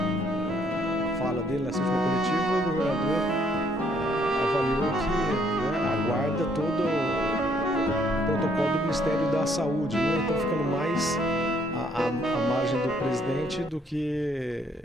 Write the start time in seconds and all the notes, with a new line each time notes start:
Already playing: G#2 D#3 F#3 C4 D#4 G#4
0.19 F#3 C4 D#4 G#4
0.24 D#4
0.45 F#3 C4 D#4 G#4
0.49 E4
0.70 C#3 E3 G#3 C#4 E4
1.22 E3 G#3 C#4 E4
1.48 G#3 C#4 E4
1.72 B2 F#3 B3 D#4 F#4
2.25 F#3 B3 D#4 F#4
2.49 D#4
2.73 G#3
2.77 C#3 E3 G#3 C#4
2.90 D#4
3.28 E3 G#3 C#4 E4
3.54 G#3 C#4 E4
3.77 D#3 A#3 C#4 G4
4.30 D#3 A#3 C#4 G4
4.79 G#2 D#3 G#3 C4 D#4 G#4
4.92 F#4
5.01 E4
5.08 F#4
5.29 G#3 C4 D#4 G#4
5.58 F#4
5.71 E4
5.82 G#2 D#3 G#3 C4 D#4 G#4
6.10 C#4
6.34 G#3 C4 D#4 G#4
6.60 G#3 C4 D#4 G#4
6.84 A2 A3 C#4 E4 A4
7.34 A3 C#4 E4 A4
7.39 C#4
7.61 C#4 E4 F#4 A4
7.75 E4
7.85 G#2 C#3 G#3 C#4 E4 G#4
8.35 F#3 C4 D#4 G#4
8.54 D#4
8.63 F#3 C4 D#4 G#4
8.78 D#4
8.87 C#3 E3 G#3 C#4 E4
9.39 E3 G#3 C#4 E4
9.92 E2 B2 E3 G#3 B3 E4
10.17 B3
10.29 A3
10.40 E3 G#3
10.44 G#3 B3 E4
10.66 F#3 E4
10.70 E3 G#3 B3
10.80 G#3
10.94 E2 B2 E3 G#3 B3 E4
11.18 E4
11.46 E3 G#3 B3 E4
11.72 E3 G#3 B3 E4
11.96 D#3 B3 D#4 F#4
12.23 D#4
12.35 C#4
12.47 D#3 B3 D#4 F#4
12.74 B3
12.87 G#3
12.99 D#3 F#3 B3 D#4 F#4
13.50 D#3 B3 D#4 F#4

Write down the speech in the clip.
ah, fala dele, nessa última coletiva, o governador ah, avaliou que né, aguarda todo o, o protocolo do Ministério da Saúde, né? Então, ficando mais à, margem do presidente do que